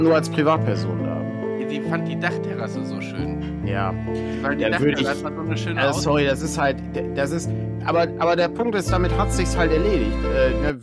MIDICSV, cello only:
0, 0, Header, 1, 2, 480
1, 0, Start_track
1, 0, Key_signature, 0, "minor"
1, 0, Tempo, 869565
1, 310, Time_signature, 3, 2, 24, 8
1, 1272, Tempo, 892857
1, 2712, Tempo, 986842
1, 3672, Tempo, 958466
1, 4632, Tempo, 902256
1, 5603, End_track
2, 0, Start_track
2, 0, Title_t, "Cello"
2, 0, Program_c, 0, 42
2, 0, Note_on_c, 0, 52, 57
2, 308, Note_on_c, 0, 55, 59
2, 316, Note_off_c, 0, 52, 0
2, 547, Note_on_c, 0, 57, 58
2, 556, Note_off_c, 0, 55, 0
2, 1271, Note_on_c, 0, 55, 51
2, 1280, Note_off_c, 0, 57, 0
2, 1748, Note_off_c, 0, 55, 0
2, 1752, Note_on_c, 0, 53, 53
2, 1983, Note_on_c, 0, 57, 56
2, 1991, Note_off_c, 0, 53, 0
2, 2714, Note_on_c, 0, 55, 44
2, 2722, Note_off_c, 0, 57, 0
2, 3182, Note_off_c, 0, 55, 0
2, 3185, Note_on_c, 0, 53, 45
2, 4509, Note_off_c, 0, 53, 0
2, 4627, Note_on_c, 0, 55, 56
2, 5603, Note_off_c, 0, 55, 0
2, 5603, End_track
0, 0, End_of_file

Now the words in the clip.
nur als Privatperson da. Die fand die Dachterrasse so schön. Ja. Weil die dachte, ich, hat man so eine schöne äh, Sorry, das ist halt, das ist, aber, aber der Punkt ist, damit hat sich's halt erledigt. Äh, ne,